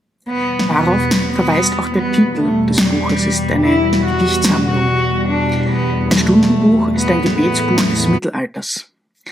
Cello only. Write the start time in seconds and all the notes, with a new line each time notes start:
0.28 B3
0.70 B3
1.32 B3
1.95 B3
2.36 A3
2.78 G3
3.61 E4
4.03 F#4
4.65 F#4
5.28 D4
5.69 B3
6.11 A3
6.94 B3
7.36 B3
7.99 B3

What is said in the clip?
Darauf verweist auch der Titel des Buches, ist eine Gedichtsammlung. Ein Stundenbuch ist ein Gebetsbuch des Mittelalters.